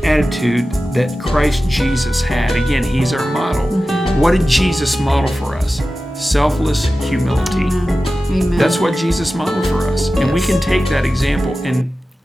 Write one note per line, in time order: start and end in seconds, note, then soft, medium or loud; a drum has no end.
0.00 0.19 E1 loud
0.00 1.40 G#4 medium
0.00 kick loud
0.00 high bongo medium
0.00 shaker medium
0.20 0.68 F#3 medium
0.20 0.69 A3 medium
0.20 0.69 C#4 medium
0.20 0.69 G#4 medium
0.20 0.70 E5 medium
0.20 kick medium
0.20 claves soft
0.20 shaker soft
0.39 shaker medium
0.57 shaker soft
0.72 0.89 F#1 medium
0.72 1.21 F#3 medium
0.72 1.22 A3 medium
0.72 1.22 C#4 medium
0.72 1.22 G#4 medium
0.72 1.23 E5 medium
0.72 kick loud
0.72 shaker medium
0.92 shaker medium
1.08 shaker medium
1.25 1.74 E1 medium
1.25 1.73 E3 medium
1.25 1.73 B3 medium
1.25 1.74 F#4 medium
1.25 1.74 G4 medium
1.25 1.75 D5 medium
1.25 cross-stick medium
1.44 shaker medium
1.62 shaker soft
1.76 2.26 E1 loud
1.76 1.91 E3 medium
1.76 1.91 B3 medium
1.76 1.92 F#4 medium
1.76 1.92 G4 medium
1.76 2.48 B4 loud
1.76 1.93 D5 medium
1.76 kick loud
1.76 shaker soft
2.13 shaker medium
2.30 2.78 E1 medium
2.30 2.43 E3 medium
2.30 2.43 B3 medium
2.30 2.44 F#4 medium
2.30 2.44 G4 medium
2.30 2.44 D5 medium
2.30 claves medium
2.30 shaker soft
2.48 3.14 B4 loud
2.48 cross-stick medium
2.48 shaker medium
2.67 shaker soft
2.82 2.98 D1 loud
2.82 kick medium
2.82 high bongo medium
2.82 shaker medium
2.99 3.47 E3 medium
2.99 3.48 B3 medium
2.99 3.48 F#4 medium
2.99 3.49 G4 medium
2.99 3.49 D5 loud
2.99 shaker soft
3.18 3.88 A4 medium
3.18 shaker medium
3.36 claves medium
3.36 shaker soft
3.51 3.68 E1 medium
3.51 4.00 E3 medium
3.51 4.01 B3 medium
3.51 4.01 F#4 medium
3.51 4.02 G4 medium
3.51 4.02 D5 medium
3.51 kick loud
3.51 shaker medium
3.70 shaker medium
3.88 4.58 G4 medium
3.88 shaker medium
4.04 4.53 E1 medium
4.04 4.52 E3 medium
4.04 4.53 B3 medium
4.04 4.53 G4 medium
4.04 4.54 D5 medium
4.04 4.53 F#5 medium
4.04 cross-stick medium
4.23 shaker medium
4.40 high bongo medium
4.40 shaker medium
4.56 5.05 C#2 loud
4.56 4.70 C#3 medium
4.56 4.70 C#4 medium
4.56 4.71 D#4 medium
4.56 4.71 E4 medium
4.56 4.92 G#4 medium
4.56 4.72 B4 medium
4.56 kick loud
4.56 shaker medium
4.92 5.58 G#4 medium
4.92 shaker medium
5.08 5.57 C#2 medium
5.08 5.22 C#3 medium
5.08 5.22 C#4 medium
5.08 5.23 D#4 medium
5.08 5.23 E4 medium
5.08 5.23 B4 medium
5.08 claves medium
5.08 shaker soft
5.26 cross-stick medium
5.26 shaker soft
5.44 shaker soft
5.61 5.77 B1 loud
5.61 kick loud
5.61 high bongo medium
5.61 shaker medium
5.78 6.27 C#3 medium
5.78 6.27 C#4 medium
5.78 6.27 D#4 medium
5.78 6.28 E4 medium
5.78 6.28 B4 medium
5.78 kick medium
5.78 claves medium
5.78 shaker soft
5.96 shaker medium
6.15 shaker soft
6.31 6.80 G#1 medium
6.31 kick loud
6.31 shaker medium
6.48 6.96 C#3 medium
6.48 6.97 C#4 medium
6.48 6.97 D#4 medium
6.48 6.97 E4 medium
6.48 6.98 B4 medium
6.48 shaker medium
6.66 shaker medium
6.84 7.32 C#2 medium
6.84 cross-stick medium
6.99 7.22 C#3 medium
6.99 7.22 C#4 medium
6.99 7.23 D#4 medium
6.99 7.23 E4 medium
6.99 7.24 B4 medium
6.99 shaker medium
7.19 shaker soft
7.30 7.36 G#4 medium
7.34 7.84 F#1 loud
7.34 7.49 F#3 medium
7.34 7.49 C#4 medium
7.34 8.06 F#4 medium
7.34 7.50 G#4 medium
7.34 7.50 A4 medium
7.34 7.51 E5 medium
7.34 kick loud
7.34 shaker medium
7.70 shaker medium
7.88 8.36 F#1 medium
7.88 8.01 F#3 medium
7.88 8.01 C#4 medium
7.88 8.02 G#4 medium
7.88 8.02 A4 medium
7.88 8.03 E5 medium
7.88 claves medium
7.88 shaker medium
8.05 8.60 G#4 medium
8.05 cross-stick medium
8.05 shaker medium
8.24 shaker soft
8.40 8.56 E1 loud
8.40 kick medium
8.40 high bongo medium
8.40 shaker medium
8.57 9.06 F#3 medium
8.57 9.06 C#4 medium
8.57 9.07 A4 medium
8.57 9.46 A4 medium
8.57 9.07 E5 medium
8.57 9.07 G#5 medium
8.57 shaker soft
8.76 shaker medium
8.93 claves medium
8.93 shaker soft
9.09 9.26 F#1 medium
9.09 9.58 F#3 medium
9.09 9.59 C#4 medium
9.09 9.60 A4 medium
9.09 9.60 E5 medium
9.09 9.59 G#5 medium
9.09 kick loud
9.09 shaker medium
9.29 shaker soft
9.46 10.16 A4 medium
9.46 shaker medium
9.62 10.11 F#1 medium
9.62 10.10 F#3 medium
9.62 10.11 C#4 medium
9.62 10.12 A4 medium
9.62 10.12 E5 medium
9.62 10.11 G#5 medium
9.62 cross-stick medium
9.80 shaker medium
9.99 high bongo medium
9.99 shaker medium
10.13 10.64 F#1 medium
10.13 10.28 F#3 medium
10.13 10.29 C#4 medium
10.13 10.29 G#4 medium
10.13 10.29 A4 medium
10.13 10.50 C#5 loud
10.13 10.30 E5 medium
10.13 kick loud
10.13 shaker medium
10.50 11.81 C#5 loud
10.50 shaker medium
10.67 11.16 F#1 medium
10.67 10.80 F#3 medium
10.67 10.80 C#4 medium
10.67 10.81 G#4 medium
10.67 10.81 A4 medium
10.67 10.82 E5 medium
10.67 claves medium
10.67 shaker soft
10.85 cross-stick medium
10.85 shaker medium
11.04 shaker soft
11.20 11.35 E1 loud
11.20 kick medium
11.20 high bongo medium
11.20 shaker medium
11.37 11.81 F#3 medium
11.37 11.81 C#4 medium
11.37 11.81 G#4 medium
11.37 11.81 A4 medium
11.37 11.81 E5 medium
11.37 kick medium
11.37 claves medium
11.37 shaker soft
11.55 shaker soft
11.73 shaker soft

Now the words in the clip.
attitude that Christ Jesus had. Again, he's our model. Mm-hmm. What did Jesus model for us? Selfless humility. Amen. Amen. That's what Jesus modeled for us. And we can take that example and,